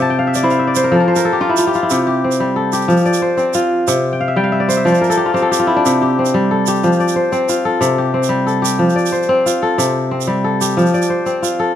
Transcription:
Already playing: C3 F4 G4
0.02 A5
0.10 G5
0.19 F5
0.27 E5
0.34 D5, shaker
0.43 E4 C5
0.50 F5, shaker
0.59 E5
0.67 D5
0.75 C5, shaker
0.84 A#4
0.92 F3 A4
1.00 A#4
1.08 C5
1.16 A#4, shaker
1.25 A4
1.33 G4
1.41 F4
1.49 E4
1.57 F4, shaker
1.67 G4
1.74 F4, shaker
1.83 E4
1.90 C3, shaker
2.07 G4
2.24 C4
2.31 shaker
2.40 G3
2.56 A4
2.72 G4, shaker
2.81 shaker
2.88 F3, shaker
2.97 shaker
3.05 D5, shaker
3.13 shaker
3.22 C5
3.37 C4, shaker
3.53 F4, shaker
3.88 C3, shaker
4.13 G5
4.21 F5
4.28 E5
4.36 G3 G5
4.44 F5
4.52 E5
4.60 D5
4.69 C5, shaker
4.77 E5
4.85 F3 D5, shaker
4.92 C5, shaker
5.01 A#4, shaker
5.10 A4, shaker
5.17 G4
5.26 F4
5.34 C4 G4, shaker
5.42 A4
5.51 G4, shaker
5.59 F4
5.67 E4
5.76 D4
5.86 C3, shaker
6.02 G4
6.19 C4
6.26 shaker
6.34 G3
6.51 A4
6.66 G4, shaker
6.83 F3, shaker
6.92 shaker
7.00 D5, shaker
7.08 shaker
7.16 C5
7.32 C4, shaker
7.49 F4, shaker
7.65 A4
7.81 C3, shaker
7.98 G4
8.14 C4
8.23 shaker
8.29 G3
8.47 A4, shaker
8.62 G4, shaker
8.79 F3
8.90 shaker
8.96 D5, shaker
9.06 shaker
9.12 C5, shaker
9.23 shaker
9.29 C4
9.46 F4, shaker
9.62 A4
9.78 C3, shaker
10.11 C4
10.21 shaker
10.27 G3
10.44 A4
10.61 G4, shaker
10.77 F3, shaker
10.86 shaker
10.94 D5, shaker
11.02 shaker
11.10 C5
11.26 C4, shaker
11.42 F4, shaker
11.60 A4

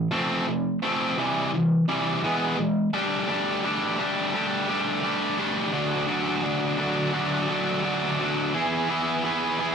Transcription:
0.11 F3 A3 C4
0.47 F3 A3
0.83 F3 A3 C4
1.18 C3 E3 G3
1.54 C3 E3
1.89 C3 E3 G3
2.24 E3 G#3 B3
2.58 E3 G#3
2.93 G3 A3 D4 G4
3.28 G3 A3 D4 G4
3.64 G3 A3 D4 G4
3.99 G3 A3 D4 G4
4.34 G3 A3 D4 G4
4.68 G3 A3 D4 G4
5.03 G3 A3 D4 G4
5.38 G3 A3 D4 G4
5.72 D3 F#3 A3 D4 F#4
6.07 D3 F#3 A3 D4 F#4
6.42 D3 F#3 A3 D4 F#4
6.78 D3 F#3 A3 D4 F#4
7.12 D3 F#3 A3 D4 F#4
7.48 D3 F#3 A3 D4 F#4
7.83 D3 F#3 A3 D4 F#4
8.19 D3 F#3 A3 D4 F#4
8.53 E3 B3 E4 G#4
8.89 E3 B3 E4 G#4
9.23 E3 B3 E4 G#4
9.59 E3 B3 E4 G#4

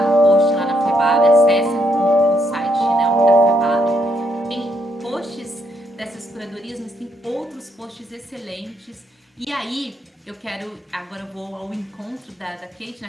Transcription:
Already playing: A#3 C4
0.06 D4
0.60 C4
0.85 A#3
1.12 D4
1.66 C4
1.94 D4
2.51 C4
2.80 A#3
3.11 G3
3.15 A#3 D4
3.23 G4

